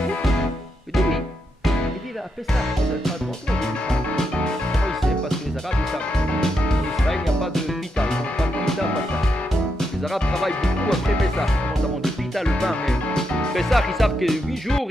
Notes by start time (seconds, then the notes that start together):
0.09 B3 E4 G#4
0.24 F#1 E3 G#3 B3 C#4 E4 G#4, kick, snare, crash
0.94 F#1 E3 G#3 B3 C#4 E4 G#4, kick, snare
1.64 F#1 E3 G#3 B3 C#4 E4 G#4, kick, snare, crash
2.49 B1 D#4 A4 C#5, kick, crash, tambourine
2.76 F#3 A3 C#4 D#4, kick, closed hi-hat, tambourine
2.92 muted fingered electric bass stroke
3.05 C#4 D#4, muted fingered electric bass stroke, snare, closed hi-hat, tambourine
3.21 B2
3.33 closed hi-hat, tambourine
3.48 F#2 D#4 A4 C#5, kick, snare, tambourine
3.61 A2, closed hi-hat, tambourine
3.76 D#4 A4 C#5, tambourine
3.89 B2 C#4 F#4, kick, closed hi-hat, tambourine
4.04 F#3 A3 C#4 D#4 A4 C#5
4.18 muted fingered electric bass stroke, snare, closed hi-hat, tambourine
4.32 D#2 F#3 A3 C#4 D#4 F#4 A4 D#5
4.46 open hi-hat, tambourine
4.60 A#1 C#4 D#4 F#4 A4 C#5, tambourine
4.74 D#4 A4 C#5, kick, closed hi-hat, tambourine
5.02 B1 F#3 A3 C#4 F#4, kick, closed hi-hat, tambourine
5.17 tambourine
5.30 C#4 D#4, snare, closed hi-hat, tambourine
5.46 D#2
5.59 closed hi-hat, tambourine
5.71 B1 D#4 A4 C#5, kick, snare
5.87 closed hi-hat, tambourine
6.00 D#4 A4 C#5, tambourine
6.15 D#2 C#4 D#4, kick, closed hi-hat, tambourine
6.28 F#3 A3 C#4 D#4 A4 C#5
6.43 F#2, snare, closed hi-hat, tambourine
6.57 F#3 A3 C#4 D#4 A4 D#5, kick
6.71 D#2, kick, open hi-hat, tambourine
6.84 C#4 D#4 F#4 A4 C#5
6.98 E2 F#4 G#4 D5, kick, closed hi-hat, tambourine
7.27 F#3 G#3 B3 D4, kick, closed hi-hat, tambourine
7.41 muted fingered electric bass stroke, tambourine
7.55 B3 D4, muted fingered electric bass stroke, snare, closed hi-hat, tambourine
7.69 E3
7.83 closed hi-hat, tambourine
7.97 G#2 F#4 G#4 D5, kick, snare, tambourine
8.11 B2, closed hi-hat, tambourine
8.25 F#4 G#4 D5
8.39 E3 B3 D4, kick, closed hi-hat, tambourine
8.53 F#3 G#3 B3 D4 F#4 G#4 D5
8.67 muted fingered electric bass stroke, snare, closed hi-hat, tambourine
8.81 G#2 F#3 G#3 B3 D4 F#4 G#4 E5
8.96 open hi-hat, tambourine
9.09 D#2 B3 D4 F#4 G#4 D5, tambourine
9.23 F#4 G#4 D5, kick, closed hi-hat, tambourine
9.51 E2 F#3 G#3 B3 E4, kick, closed hi-hat, tambourine
9.79 B3 D4, snare, closed hi-hat, tambourine
9.93 F#2
10.07 closed hi-hat, tambourine
10.21 D2 F#4 G#4 D5, kick, tambourine
10.35 closed hi-hat, tambourine
10.50 F#4 G#4 D5, snare
10.63 F#2 B3 E4, kick, closed hi-hat, tambourine
10.77 F#3 G#3 B3 C#4 F#4 G#4 D5
10.92 B1, snare, closed hi-hat, tambourine
11.05 F#3 G#3 B3 D4 F#4 G#4 E5, kick
11.20 A1, kick, open hi-hat, tambourine
11.33 A#1 B3 D4 F#4 G#4 D5
11.47 B1 D#4 A4 C#5, kick, closed hi-hat, tambourine
11.76 F#3 A3 C#4 D#4, kick, closed hi-hat, tambourine
11.90 muted fingered electric bass stroke
12.04 muted fingered electric bass stroke, snare, closed hi-hat, tambourine
12.18 B2
12.32 closed hi-hat, tambourine
12.46 F#2 D#4 A4 C#5, kick, snare
12.60 A2, closed hi-hat, tambourine
12.73 D#4 A4 C#5
12.87 B2 C#4 D#4, kick, closed hi-hat, tambourine
13.01 F#3 A3 C#4 D#4 A4 C#5
13.16 muted fingered electric bass stroke, snare, closed hi-hat, tambourine
13.29 D#2 F#3 A3 C#4 D#4 F#4 A4 D#5
13.44 open hi-hat, tambourine
13.57 A#1 C#4 D#4 F#4 A4 C#5, tambourine
13.72 D#4 A4 C#5, kick, closed hi-hat, tambourine
13.99 B1 F#3 A3 C#4 D#4, kick, closed hi-hat, tambourine
14.27 C#4, snare, closed hi-hat, tambourine
14.43 D#2
14.56 closed hi-hat, tambourine
14.70 B1 D#4 A4 C#5, kick, snare, tambourine